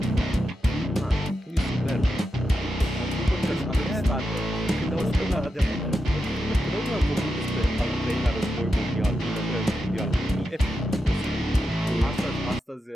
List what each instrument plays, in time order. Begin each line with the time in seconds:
0.02 picked electric bass B0, distorted electric guitar B1 F#2, ride
0.18 picked electric bass B0, distorted electric guitar B1 F#2, kick
0.33 picked electric bass B0, distorted electric guitar B1 F#2, kick, ride
0.48 muted picked electric bass stroke, muted distorted electric guitar stroke
0.64 picked electric bass D1, distorted electric guitar D2 A2, kick, ride
0.79 picked electric bass B0, distorted electric guitar B1 F#2
0.96 snare, ride
1.11 picked electric bass G1, distorted electric guitar G2 D3, kick
1.26 ride
1.57 picked electric bass B0, distorted electric guitar B1 F#2, kick, ride
1.73 picked electric bass B0, distorted electric guitar B1 F#2
1.87 picked electric bass B0, distorted electric guitar B1 F#2, ride
2.03 picked electric bass C#1, distorted electric guitar C#2 G#2, kick
2.18 muted picked electric bass stroke, muted distorted electric guitar stroke, snare, ride
2.34 picked electric bass B0, distorted electric guitar B1 F#2
2.49 picked electric bass B0, distorted electric guitar B1 F#2 B2, kick, ride
2.80 picked electric bass B0, distorted electric guitar B1 F#2 B2, kick, crash
3.11 ride
3.27 picked electric bass D1, distorted electric guitar D2 A2 D3, kick
3.43 snare, ride
3.58 picked electric bass B0, distorted electric guitar B1 F#2
3.73 picked electric bass B0, distorted electric guitar B1 F#2, kick, ride
3.89 picked electric bass B0, distorted electric guitar B1 F#2
4.04 picked electric bass B0, distorted electric guitar B1 F#2, kick, ride
4.19 picked electric bass A1, distorted electric guitar A2 E3 A3
4.37 ride
4.67 picked electric bass D1, distorted electric guitar D2 A2, snare, ride
4.82 picked electric bass B0, distorted electric guitar B1 F#2
4.97 picked electric bass B0, distorted electric guitar B1 F#2, ride
5.13 picked electric bass B0, distorted electric guitar B1 F#2, kick
5.28 picked electric bass B0, distorted electric guitar B1 F#2, kick, ride
5.44 muted distorted electric guitar stroke, muted picked electric bass stroke
5.59 picked electric bass D1, distorted electric guitar D2 A2, kick, ride
5.75 picked electric bass B0, distorted electric guitar B1 F#2
5.93 snare, ride
6.06 picked electric bass G1, distorted electric guitar G2 D3, kick
6.22 picked electric bass D1, distorted electric guitar D2 A2 D3, ride
6.53 picked electric bass C#1, distorted electric guitar C#2 G#2, kick, ride
6.68 picked electric bass A1, distorted electric guitar A2 E3 A3
6.86 ride
7.00 picked electric bass G1, distorted electric guitar G2 D3, kick
7.16 picked electric bass B0, distorted electric guitar B1 F#2 B2, snare, ride
7.48 ride
7.63 picked electric bass D1, distorted electric guitar D2 A2, kick
7.78 picked electric bass B0, distorted electric guitar B1 F#2 B2, kick, ride
8.10 ride
8.25 picked electric bass D1, distorted electric guitar D2 A2 D3, kick
8.42 snare, ride
8.55 picked electric bass B0, distorted electric guitar B1 F#2
8.73 picked electric bass B0, distorted electric guitar B1 F#2, kick, ride
8.87 picked electric bass B0, distorted electric guitar B1 F#2
9.04 picked electric bass B0, distorted electric guitar B1 F#2, kick, ride
9.19 picked electric bass A1, distorted electric guitar A2 E3 A3
9.36 ride
9.66 picked electric bass D1, distorted electric guitar D2 A2, snare, ride
9.81 picked electric bass B0, distorted electric guitar B1 F#2
9.97 picked electric bass B0, distorted electric guitar B1 F#2, ride
10.13 picked electric bass B0, distorted electric guitar B1 F#2, kick
10.28 picked electric bass B0, distorted electric guitar B1 F#2, kick, ride
10.44 muted picked electric bass stroke, muted distorted electric guitar stroke
10.60 picked electric bass D1, distorted electric guitar D2 A2, kick, ride
10.74 picked electric bass B0, distorted electric guitar B1 F#2
10.92 snare, ride
11.06 picked electric bass G1, distorted electric guitar G2 D3, kick
11.22 picked electric bass D1, distorted electric guitar D2 A2 D3, ride
11.54 picked electric bass C#1, distorted electric guitar C#2 G#2, kick, ride
11.69 picked electric bass A1, distorted electric guitar A2 E3 A3
11.87 ride
12.00 picked electric bass G1, distorted electric guitar G2 D3, kick
12.16 picked electric bass B0, distorted electric guitar B1 F#2 B2, snare, ride
12.50 snare